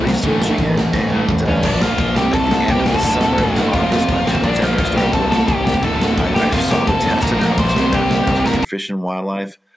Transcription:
Already playing: C2
0.05 C3 G3, snare
0.23 A1 A2 E3 A3, kick, open hi-hat
0.40 A2 E3 A3, snare
0.58 A1 A2 E3, kick, open hi-hat
0.75 A2 E3, snare
0.92 A1 A2 E3, kick, snare
1.11 A2 E3 A3, high tom
1.28 A1 A2 E3, kick, mid tom
1.45 D2 A2 E3 C#4 C#5, floor tom
1.62 A#1 A#2 F3 A#3 D4, kick, crash
1.66 D5
1.80 A#1 F4 F5, snare
1.98 A#1, kick, crash
2.14 C2 C3 G3 C4 G4 G5, snare
2.33 C2 A4 A5, kick, crash
2.51 snare
2.68 C2 C3 G3 G4 G5, kick, crash
2.72 C4
2.86 C2 A4 A5, snare
2.94 kick
3.02 D1 D2 A2 D3, kick, crash
3.20 D1, snare
3.38 D1, kick, crash
3.52 D3 G5
3.56 G1 D2 A2, snare
3.73 F1 F2 C3 F3 F4 F5, kick, crash
3.92 snare
4.08 F1, kick, crash
4.25 A1 F2 C3 F3 C4 C5, snare
4.35 kick
4.42 A#1 A#2 F3 A#3 D4 D5, kick, crash
4.60 A#1 F4 F5, snare
4.78 D2, kick, crash
4.94 C2 C3 G3 C4 G4 G5, snare
5.13 C2 A4 A5, kick, crash
5.31 A4 A5, snare
5.46 C2 C3 G3 C4 G4 G5, kick, crash
5.65 C2 G4 G5, snare
5.74 kick
5.82 D1 D2 A2 D3 A4 A5, kick, crash
6.00 D1, snare
6.17 D1, kick, crash
6.34 G1 D2 A2 D3 G4 G5, snare
6.51 F1 F2 C3 F3 F4 F5, kick, crash
6.70 G4 G5, snare
6.87 F1 A4 A5, kick, snare
7.04 F1 F2 C3 F3, snare
7.22 A#1 A#2 F3 A#3 A#4 A#5, kick, crash
7.40 A#1 A#4 A#5, snare
7.57 A#1 C5 C6, kick, crash
7.74 C2 C3 G3 C4, snare
7.93 C2 G4 G5, kick, crash
8.11 snare
8.26 C2 C3 G3 C4, kick, crash
8.44 C2 A#4 A#5, snare
8.54 kick
8.61 D2

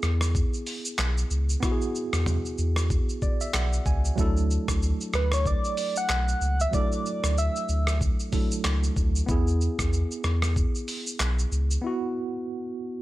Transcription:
Already playing: B3 E4 G#4
0.03 E2, cross-stick, shaker
0.21 cross-stick, shaker
0.35 kick, shaker
0.54 shaker
0.67 open hi-hat, shaker
0.85 shaker
0.98 B1, cross-stick, clap, shaker
1.18 shaker
1.31 C#2, shaker
1.49 shaker
1.60 B3 E4, kick, cross-stick, shaker
1.65 F#4
1.72 G#4
1.81 shaker
1.95 shaker
2.13 E2, cross-stick, shaker
2.26 mid tom, shaker
2.45 shaker
2.58 E2, shaker
2.76 cross-stick, shaker
2.90 kick, shaker
3.09 shaker
3.22 D5, kick, shaker
3.41 E5, shaker
3.54 B1 F#5, cross-stick, clap, shaker
3.73 shaker
3.86 C#2 G#5, kick, shaker
4.05 shaker
4.16 D2 F#3 A3 D4 E4, kick, shaker
4.21 A4
4.37 shaker
4.51 shaker
4.68 D2, kick, cross-stick, shaker
4.82 shaker
5.01 shaker
5.13 D2 B4, cross-stick, shaker
5.32 C#5, cross-stick, shaker
5.46 D5, kick, shaker
5.64 shaker
5.77 open hi-hat, shaker
5.96 F#5, shaker
6.09 B1, cross-stick, clap, shaker
6.28 shaker
6.41 C#2, shaker
6.60 E5, shaker
6.71 F#3 A3 D4 E4 D5, kick, shaker
6.76 A4
6.92 shaker
7.06 shaker
7.24 D2, cross-stick, shaker
7.38 E5, shaker
7.56 shaker
7.69 D2, shaker
7.87 cross-stick, shaker
8.01 kick, shaker
8.20 shaker
8.32 F#3 A3 D4 E4 A4, kick, open hi-hat, shaker
8.51 shaker
8.64 C#2, cross-stick, clap, shaker
8.84 shaker
8.96 D2, kick, shaker
9.15 shaker
9.26 E2 B3 E4, kick, shaker
9.31 G#4
9.47 shaker
9.61 shaker
9.79 E2, kick, cross-stick, shaker
9.93 shaker
10.11 shaker
10.24 E2, cross-stick, shaker
10.42 cross-stick, shaker
10.56 kick, shaker
10.75 shaker
10.88 open hi-hat, shaker
11.07 shaker
11.20 B1, cross-stick, clap, shaker
11.39 shaker
11.52 C#2, shaker
11.71 shaker
11.81 B3 E4
11.86 F#4

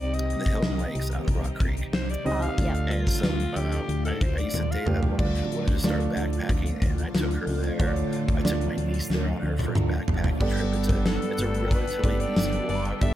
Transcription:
Already playing: C2 C3 D#3 G3 C4 D#4 G4 D5 D#5
0.14 D#5, closed hi-hat
0.30 closed hi-hat
0.46 kick, closed hi-hat
0.62 C2, snare
0.79 closed hi-hat
0.95 C2, closed hi-hat
1.11 closed hi-hat
1.28 C2, kick, closed hi-hat
1.44 closed hi-hat
1.60 C2, kick, closed hi-hat
1.77 closed hi-hat
1.93 C2 C5, snare
2.09 D5, closed hi-hat
2.25 C#2 C4 D#4 G4 D#5, open hi-hat
2.42 F5, closed hi-hat
2.58 D2 A2 D3 F3 A3 D4 F4 D5, kick, closed hi-hat
2.75 closed hi-hat
2.91 F4, closed hi-hat
3.07 kick, closed hi-hat
3.23 D2, snare, tambourine
3.40 closed hi-hat
3.56 D2 G4, closed hi-hat
3.72 closed hi-hat
3.89 D2, closed hi-hat
4.05 A4, closed hi-hat
4.21 D2 C5, kick, closed hi-hat
4.38 D5, closed hi-hat
4.54 D#2, high tom
4.71 F5
4.86 C#2 A3 D4 F4 G4, mid tom
5.03 floor tom
5.18 D2 A2 D3 F3 A3 D4 F4 D5, kick, crash
5.35 closed hi-hat
5.52 closed hi-hat
5.67 D2, kick, closed hi-hat
5.84 D2 A3 D4 F4 D5, snare, tambourine
6.00 closed hi-hat
6.16 D2, closed hi-hat
6.33 closed hi-hat
6.49 D2, kick, closed hi-hat
6.66 closed hi-hat
6.82 D2, kick, closed hi-hat
6.98 closed hi-hat
7.14 D2, snare, tambourine
7.31 closed hi-hat
7.47 C#2, open hi-hat
7.64 closed hi-hat
7.79 D2 D3 A3 D4 F4 C#5, kick, closed hi-hat
7.87 D5
7.96 closed hi-hat
8.13 closed hi-hat
8.28 D2, kick, closed hi-hat
8.44 D2 A3 D4 F4 D5, snare, tambourine
8.61 closed hi-hat
8.78 D2, closed hi-hat
8.94 closed hi-hat
9.10 D2, snare
9.43 D2
9.59 high tom
9.75 D2, mid tom
10.08 F#1, floor tom
10.24 floor tom
10.40 G1 G2 D3 G3 B3 D4 G4 A4 D5, kick, crash
10.57 closed hi-hat
10.73 closed hi-hat
10.89 kick, closed hi-hat
11.06 A4, snare, tambourine
11.22 closed hi-hat
11.38 G1, closed hi-hat
11.54 closed hi-hat
11.71 B4, kick, closed hi-hat
11.87 closed hi-hat
12.03 G1 B3 D4 G4 A4 D5, kick, closed hi-hat
12.20 D5, closed hi-hat
12.36 G1, snare, tambourine
12.53 closed hi-hat
12.69 F#1 D5, open hi-hat
12.85 closed hi-hat
13.01 G1 G2 B3 D4 G4 A4 D5 E5, kick, closed hi-hat

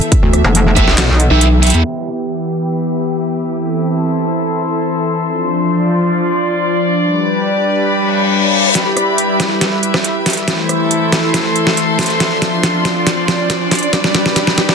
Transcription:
Already playing: E3 B3 A4 E5
0.01 closed hi-hat
0.12 kick, closed hi-hat
0.23 D2
0.33 cross-stick, closed hi-hat
0.44 F1, cross-stick
0.55 closed hi-hat
0.76 B3 G4 E5, kick, cross-stick, closed hi-hat
0.88 B1, snare
0.98 snare, clap, closed hi-hat
1.20 closed hi-hat
1.30 B1 B3 G4 E5
1.41 closed hi-hat
1.62 B3 G4 E5, open hi-hat
1.67 closed hi-hat
1.70 E2, closed hi-hat
1.84 E3 B3 G4
2.08 E5
2.62 B5
3.57 C4 E4 A4
3.96 A4
4.02 C6
5.30 F3 D4 C5
5.77 F4 D5
7.02 G3 B4
7.26 G4
7.80 B5
7.89 reverse cymbal
8.75 G3 E4 B4, snare, closed hi-hat, riser
8.97 cross-stick, closed hi-hat
9.05 E5
9.18 closed hi-hat
9.40 cross-stick, snare, closed hi-hat
9.61 snare, closed hi-hat
9.83 closed hi-hat
9.94 cross-stick, snare
10.04 closed hi-hat
10.26 snare, closed hi-hat, open hi-hat
10.33 closed hi-hat
10.37 closed hi-hat
10.48 E3 A3 E4 C5, snare, closed hi-hat
10.69 cross-stick, closed hi-hat
10.80 A4
10.91 closed hi-hat
11.12 cross-stick, snare, closed hi-hat
11.25 C6
11.34 snare, closed hi-hat
11.56 closed hi-hat
11.67 snare
11.77 closed hi-hat
11.99 snare, closed hi-hat, open hi-hat
12.06 closed hi-hat
12.10 closed hi-hat
12.20 F3 D4, snare, closed hi-hat
12.38 F4, snare, closed hi-hat
12.63 snare, closed hi-hat
12.85 snare, closed hi-hat
12.98 D5
13.07 snare, closed hi-hat
13.28 snare, closed hi-hat
13.50 snare, closed hi-hat
13.71 snare, closed hi-hat, open hi-hat
13.79 closed hi-hat
13.83 closed hi-hat
13.93 G3 B4, snare, closed hi-hat
14.04 snare
14.14 G4, snare, closed hi-hat
14.26 snare
14.34 B5, snare, closed hi-hat
14.47 snare
14.58 snare, closed hi-hat
14.69 snare

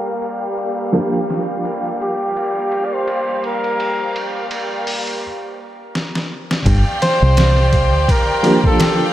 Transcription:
Already playing: F3 G3 A#3 D4 G4 A#4 F5
0.22 ride
0.58 ride
0.92 F3 A#3 D4 G4, ride
1.29 snare, ride
1.65 ride
2.01 G4, ride
2.37 ride
2.72 ride
2.85 D5
2.93 C5
3.08 ride
3.44 A#4, ride
3.64 ride
3.80 ride
4.16 ride
4.51 ride
4.87 open hi-hat
5.07 ride
5.95 snare
6.15 snare
6.51 snare
6.65 G1 G4 D5 F5 G5, kick, ride
7.02 C5, snare, ride
7.22 C2
7.37 snare, ride
7.73 kick, ride
7.94 D2
8.09 A#4, kick, ride
8.43 F3 A#3 D4 G4, ride
8.64 A4, kick
8.80 snare, ride

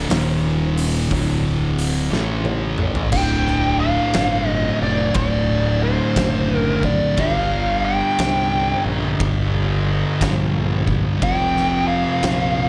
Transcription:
0.09 D#1 D#2 A#2 D#3, snare, open hi-hat
0.78 open hi-hat
1.10 D1 D2 A2 D3, kick, open hi-hat
1.78 open hi-hat
2.11 A1 A2 E3 A3, snare
2.45 high tom
2.78 mid tom
2.95 floor tom
3.11 D1 D2 A2 D3 G5, kick, crash
3.47 snare
3.80 F5
4.14 G1, snare, ride bell
4.48 D#5
4.81 F1 D5
5.14 D1 D5, kick, ride bell
5.83 C5
6.16 F#1, kick, snare, ride bell
6.56 A#4
6.83 D5, kick
7.17 G1 G2 D3 G3 F5, kick, ride bell
7.85 G5
8.19 C2, snare, ride bell
8.85 A#1
9.20 G1, kick, ride bell
10.21 A#1, kick, snare, ride bell
10.87 kick
11.20 F1 F2 C3 F3 G5, kick, ride bell
11.57 snare
11.88 F5
12.23 A#1, snare, ride bell

